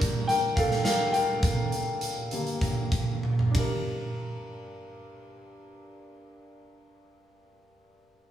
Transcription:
0.00 2.32 G2 soft
0.00 2.32 D3 soft
0.00 2.33 A#3 medium
0.00 0.26 D4 medium
0.00 0.28 A#4 medium
0.00 kick medium
0.00 closed hi-hat medium
0.28 0.55 A#4 medium
0.28 0.57 G5 medium
0.28 closed hi-hat medium
0.56 0.84 A4 medium
0.56 0.83 F5 medium
0.56 kick medium
0.56 closed hi-hat medium
0.71 snare soft
0.84 1.13 A#4 medium
0.84 1.14 F5 medium
0.84 snare medium
0.84 closed hi-hat medium
1.12 3.20 A#4 medium
1.12 3.18 G5 medium
1.12 closed hi-hat medium
1.43 kick medium
1.43 closed hi-hat medium
1.72 closed hi-hat soft
2.01 closed hi-hat medium
2.31 2.71 G2 soft
2.31 2.72 D3 soft
2.31 2.72 A#3 soft
2.31 closed hi-hat medium
2.47 closed hi-hat soft
2.61 kick medium
2.61 closed hi-hat medium
2.92 kick medium
2.92 closed hi-hat medium
3.23 high tom soft
3.39 mid tom soft
3.51 7.08 G2 medium
3.51 7.05 D4 soft
3.51 7.08 G4 soft
3.51 kick medium
3.51 ride medium
3.58 7.12 A#4 medium

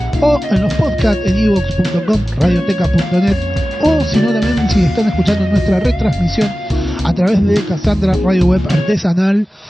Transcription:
0.00 0.11 A#3 medium
0.00 0.12 C#4 medium
0.00 0.14 E4 medium
0.00 0.14 G4 medium
0.00 0.15 F#5 medium
0.13 0.34 B1 loud
0.13 2.38 A#3 medium
0.13 2.38 C#4 medium
0.13 2.39 D#4 medium
0.13 2.39 F4 medium
0.13 0.44 F5 medium
0.13 kick loud
0.13 closed hi-hat medium
0.42 1.01 D#5 medium
0.42 closed hi-hat medium
0.42 muted conga soft
0.56 0.70 B1 medium
0.56 kick medium
0.56 closed hi-hat medium
0.69 0.99 C#2 medium
0.69 snare loud
0.69 closed hi-hat medium
0.69 high conga medium
0.85 closed hi-hat soft
0.98 1.20 B1 medium
0.98 2.11 C#5 medium
0.98 kick medium
0.98 open hi-hat medium
0.98 low conga medium
1.13 closed hi-hat soft
1.27 1.48 A#1 medium
1.27 kick medium
1.27 closed hi-hat medium
1.55 1.77 F1 medium
1.55 closed hi-hat medium
1.55 muted conga soft
1.71 closed hi-hat medium
1.85 snare loud
1.85 closed hi-hat medium
1.85 high conga medium
2.13 2.35 A1 medium
2.13 snare soft
2.13 closed hi-hat medium
2.13 high conga medium
2.28 closed hi-hat soft
2.41 2.52 A#1 loud
2.41 4.10 G#3 medium
2.41 4.10 A#3 medium
2.41 4.11 C#4 medium
2.41 4.11 F4 medium
2.41 3.02 C#5 medium
2.41 kick loud
2.41 closed hi-hat medium
2.41 muted conga soft
2.56 closed hi-hat soft
2.70 closed hi-hat medium
2.70 muted conga soft
2.84 2.95 C#2 medium
2.84 kick medium
2.84 closed hi-hat medium
2.98 3.30 F5 loud
2.98 snare loud
2.98 closed hi-hat medium
2.98 high conga medium
3.14 closed hi-hat soft
3.27 3.59 F2 medium
3.27 4.11 C#5 medium
3.27 kick medium
3.27 open hi-hat medium
3.27 low conga medium
3.42 closed hi-hat soft
3.55 kick medium
3.55 snare medium
3.55 closed hi-hat medium
3.55 low conga medium
3.71 closed hi-hat soft
3.85 4.06 D#2 medium
3.85 snare medium
3.85 closed hi-hat medium
3.85 muted conga soft
3.85 low conga medium
4.00 snare medium
4.00 closed hi-hat medium
4.13 4.71 C#3 medium
4.13 4.24 D3 medium
4.13 4.71 A3 medium
4.13 4.71 E4 medium
4.13 4.70 F#4 medium
4.13 4.59 D5 medium
4.13 snare medium
4.13 closed hi-hat medium
4.13 high conga medium
4.28 closed hi-hat soft
4.42 4.53 D2 medium
4.42 snare medium
4.42 open hi-hat medium
4.42 high conga medium
4.57 4.67 D2 medium
4.57 4.71 F#5 medium
4.57 snare medium
4.57 closed hi-hat soft
4.69 4.92 D#2 medium
4.69 6.66 A#3 medium
4.69 6.66 C#4 medium
4.69 6.67 F4 medium
4.69 6.67 F#4 medium
4.69 5.28 F5 loud
4.69 kick loud
4.69 closed hi-hat medium
4.69 crash medium
4.99 closed hi-hat medium
4.99 muted conga soft
5.13 5.24 D#2 medium
5.27 5.56 F2 medium
5.27 5.87 D#5 medium
5.27 snare loud
5.27 closed hi-hat medium
5.27 high conga medium
5.56 5.77 D#2 medium
5.56 kick medium
5.56 open hi-hat medium
5.56 low conga medium
5.84 6.05 C#2 medium
5.84 6.67 F5 medium
5.84 kick medium
5.84 closed hi-hat medium
6.13 6.34 F#1 medium
6.13 closed hi-hat medium
6.13 muted conga soft
6.28 snare soft
6.41 snare loud
6.41 closed hi-hat medium
6.41 high conga medium
6.70 6.91 C#2 medium
6.70 8.10 A#3 medium
6.70 8.10 C4 medium
6.70 8.11 D#4 medium
6.70 8.11 F4 medium
6.70 kick loud
6.70 closed hi-hat medium
6.70 high conga medium
6.86 snare soft
6.99 7.09 C#2 medium
6.99 closed hi-hat medium
6.99 muted conga soft
7.26 closed hi-hat medium
7.26 muted conga soft
7.41 7.52 F2 medium
7.54 snare loud
7.54 closed hi-hat medium
7.54 high conga medium
7.84 8.15 D#2 medium
7.84 kick medium
7.84 open hi-hat medium
7.84 low conga medium
8.11 8.93 A#3 medium
8.11 8.93 C4 medium
8.11 8.93 D#4 medium
8.11 8.93 G#4 medium
8.11 kick medium
8.11 closed hi-hat medium
8.11 low conga medium
8.40 8.62 C#2 medium
8.40 kick medium
8.40 closed hi-hat medium
8.40 muted conga soft
8.40 low conga medium
8.57 snare soft
8.69 8.80 C#3 medium
8.69 8.93 C#5 medium
8.69 snare loud
8.69 closed hi-hat medium
8.69 high conga medium

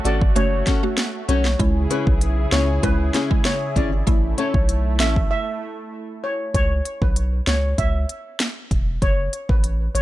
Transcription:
0.00 1.57 A3 medium
0.00 1.57 F#4 medium
0.04 0.32 G#1 medium
0.04 0.19 C#4 medium
0.04 0.20 F#4 medium
0.04 0.20 A4 loud
0.04 0.29 D5 medium
0.04 closed hi-hat medium
0.21 kick loud
0.36 0.63 F#1 loud
0.36 0.79 A3 medium
0.36 0.79 C#4 medium
0.36 0.79 F#4 loud
0.36 0.81 C#5 loud
0.36 closed hi-hat medium
0.66 0.81 C#4 medium
0.66 0.82 F#4 medium
0.66 0.82 A4 medium
0.66 kick loud
0.66 snare medium
0.66 closed hi-hat medium
0.83 1.01 A3 medium
0.83 1.01 C#4 medium
0.83 1.02 F#4 medium
0.98 snare loud
0.98 closed hi-hat medium
1.28 1.56 B1 medium
1.28 1.43 C#4 medium
1.28 1.43 F#4 loud
1.28 1.44 A4 loud
1.28 1.41 C#5 medium
1.28 closed hi-hat soft
1.45 snare medium
1.59 1.86 C#2 loud
1.59 4.05 C#3 medium
1.59 2.17 G#3 medium
1.59 2.17 C#4 medium
1.59 6.51 E4 medium
1.59 2.17 E4 loud
1.59 4.05 G#4 medium
1.59 kick loud
1.59 closed hi-hat medium
1.90 2.05 C#4 medium
1.90 2.05 E4 medium
1.90 2.06 G#4 medium
1.90 2.03 B4 medium
1.90 closed hi-hat medium
2.07 2.46 B1 loud
2.07 kick loud
2.21 closed hi-hat medium
2.52 2.79 C#2 medium
2.52 2.67 C#4 medium
2.52 2.67 E4 medium
2.52 2.67 G#4 medium
2.52 2.76 C#5 medium
2.52 snare loud
2.52 closed hi-hat medium
2.83 3.10 C#2 loud
2.83 3.27 G#3 loud
2.83 3.27 C#4 medium
2.83 3.27 E4 loud
2.83 3.28 B4 loud
2.83 kick medium
2.83 closed hi-hat medium
3.14 3.29 C#4 medium
3.14 3.29 E4 medium
3.14 3.29 G#4 loud
3.14 snare medium
3.14 closed hi-hat medium
3.31 3.49 G#3 medium
3.31 3.49 C#4 medium
3.31 3.49 E4 medium
3.31 kick loud
3.45 3.58 C#5 medium
3.45 snare loud
3.45 closed hi-hat medium
3.76 4.03 G#1 medium
3.76 3.90 C#4 medium
3.76 3.91 E4 medium
3.76 3.91 G#4 loud
3.76 3.89 D5 medium
3.76 kick medium
3.76 closed hi-hat medium
3.92 muted nylon-string guitar stroke medium
4.07 4.34 A1 loud
4.07 4.64 A3 medium
4.07 6.52 A3 medium
4.07 4.64 C#4 medium
4.07 4.64 E4 loud
4.07 kick loud
4.07 closed hi-hat medium
4.38 4.52 C#4 medium
4.38 4.53 E4 medium
4.38 4.53 A4 medium
4.38 4.51 C#5 medium
4.38 closed hi-hat medium
4.54 5.01 B1 loud
4.54 kick loud
4.69 closed hi-hat medium
4.99 5.27 A1 loud
4.99 5.14 C#4 medium
4.99 5.15 E4 medium
4.99 5.15 A4 loud
4.99 5.24 E5 medium
4.99 snare loud
4.99 closed hi-hat medium
5.16 kick loud
5.31 5.75 E5 loud
6.24 6.36 C#5 medium
6.54 6.81 C#2 loud
6.54 6.67 C#5 loud
6.54 kick loud
6.54 closed hi-hat medium
6.85 closed hi-hat medium
7.02 7.41 B1 medium
7.02 7.13 B4 medium
7.02 kick loud
7.16 closed hi-hat medium
7.47 7.74 C#2 medium
7.47 7.60 C#5 medium
7.47 snare loud
7.47 closed hi-hat medium
7.78 8.05 C#2 loud
7.78 8.23 E5 medium
7.78 kick medium
7.78 closed hi-hat medium
8.09 closed hi-hat soft
8.40 snare loud
8.40 closed hi-hat medium
8.71 8.98 E1 medium
8.71 kick medium
8.71 closed hi-hat soft
9.02 9.29 F#1 loud
9.02 9.15 C#5 medium
9.02 kick loud
9.02 closed hi-hat medium
9.33 closed hi-hat medium
9.49 9.89 A1 medium
9.49 9.60 B4 medium
9.49 kick loud
9.64 closed hi-hat medium
9.95 10.02 G#1 medium
9.95 10.02 C#5 medium
9.95 closed hi-hat medium

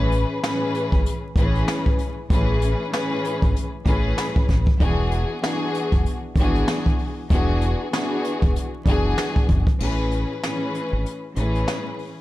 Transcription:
0.00 0.23 A1 loud
0.00 0.38 A2 medium
0.00 0.39 E3 medium
0.00 0.39 C#4 medium
0.00 0.39 G#4 medium
0.00 0.40 B4 loud
0.12 closed hi-hat medium
0.42 1.16 A2 medium
0.42 1.16 E3 medium
0.42 1.17 C#4 medium
0.42 1.17 G#4 medium
0.42 1.17 B4 loud
0.42 snare loud
0.42 closed hi-hat medium
0.75 closed hi-hat medium
0.92 1.04 G#1 medium
0.92 kick medium
0.92 closed hi-hat medium
1.06 closed hi-hat medium
1.35 1.63 A1 medium
1.35 2.09 A2 medium
1.35 2.10 E3 medium
1.35 2.10 C#4 medium
1.35 2.11 G#4 medium
1.35 2.11 B4 loud
1.35 kick medium
1.35 closed hi-hat medium
1.55 closed hi-hat soft
1.68 snare loud
1.68 closed hi-hat medium
1.86 kick medium
1.99 closed hi-hat medium
2.30 2.73 A1 loud
2.30 2.88 A2 medium
2.30 2.89 E3 medium
2.30 2.89 C#4 medium
2.30 2.90 G#4 medium
2.30 2.90 B4 loud
2.30 kick loud
2.30 closed hi-hat medium
2.62 closed hi-hat medium
2.91 3.65 A2 medium
2.91 3.66 E3 medium
2.91 3.66 C#4 medium
2.91 3.66 G#4 medium
2.91 3.67 B4 loud
2.91 snare loud
2.91 closed hi-hat loud
3.25 closed hi-hat medium
3.42 3.54 G#1 medium
3.42 kick loud
3.42 closed hi-hat medium
3.56 closed hi-hat medium
3.85 4.13 A1 medium
3.85 4.59 A2 medium
3.85 4.60 E3 medium
3.85 4.60 C#4 medium
3.85 4.60 G#4 medium
3.85 4.61 B4 loud
3.85 kick medium
3.85 closed hi-hat medium
4.18 snare loud
4.18 closed hi-hat medium
4.36 kick medium
4.49 4.65 A1 loud
4.49 kick medium
4.49 snare soft
4.49 closed hi-hat medium
4.67 kick loud
4.80 5.23 E1 loud
4.80 5.38 E3 loud
4.80 5.39 B3 medium
4.80 5.39 D4 medium
4.80 5.39 F#4 medium
4.80 5.40 G#4 loud
4.80 kick loud
4.80 closed hi-hat medium
5.12 closed hi-hat medium
5.40 6.15 E3 medium
5.40 6.15 B3 medium
5.40 6.16 D4 medium
5.40 6.16 F#4 medium
5.40 6.17 G#4 loud
5.40 snare loud
5.40 closed hi-hat loud
5.75 closed hi-hat medium
5.92 6.04 F#1 medium
5.92 kick medium
5.92 closed hi-hat medium
6.06 closed hi-hat medium
6.36 6.63 G#1 medium
6.36 7.11 E3 medium
6.36 7.11 B3 medium
6.36 7.11 D4 medium
6.36 kick medium
6.36 closed hi-hat medium
6.40 7.12 F#4 medium
6.40 7.12 G#4 loud
6.55 closed hi-hat soft
6.68 snare loud
6.68 closed hi-hat medium
6.86 kick medium
6.99 open hi-hat soft
7.29 7.73 E1 loud
7.29 7.88 E3 medium
7.29 7.89 B3 medium
7.29 7.89 D4 medium
7.29 7.89 F#4 medium
7.29 7.90 G#4 loud
7.29 kick loud
7.29 closed hi-hat medium
7.62 closed hi-hat medium
7.91 8.66 E3 medium
7.91 8.66 B3 medium
7.91 8.66 D4 medium
7.91 8.67 F#4 medium
7.91 8.67 G#4 medium
7.91 snare loud
7.91 closed hi-hat loud
8.25 closed hi-hat medium
8.42 8.54 E1 medium
8.42 kick medium
8.42 closed hi-hat medium
8.56 closed hi-hat medium
8.86 9.13 F#1 medium
8.86 9.60 E3 loud
8.86 9.60 B3 medium
8.86 9.60 D4 medium
8.86 9.61 F#4 medium
8.86 9.61 G#4 loud
8.86 kick medium
8.86 closed hi-hat medium
9.18 snare loud
9.18 closed hi-hat medium
9.36 kick medium
9.49 9.65 F#1 medium
9.49 kick medium
9.49 closed hi-hat medium
9.67 kick loud
9.67 closed hi-hat medium
9.80 10.23 A1 loud
9.80 10.38 A2 medium
9.80 10.39 E3 medium
9.80 10.39 C#4 medium
9.80 10.40 G#4 medium
9.80 10.40 B4 loud
9.80 crash medium
10.12 closed hi-hat medium
10.42 11.16 A2 medium
10.42 11.16 E3 medium
10.42 11.17 C#4 loud
10.42 11.17 G#4 medium
10.42 11.17 B4 loud
10.42 snare loud
10.42 closed hi-hat loud
10.75 closed hi-hat medium
10.93 11.04 G#1 medium
11.06 closed hi-hat medium
11.35 11.64 A1 medium
11.35 12.09 A2 loud
11.35 12.10 E3 medium
11.35 12.10 C#4 medium
11.35 12.11 G#4 medium
11.35 12.11 B4 loud
11.35 closed hi-hat medium
11.55 closed hi-hat soft
11.68 snare loud
11.68 closed hi-hat medium
11.99 open hi-hat soft

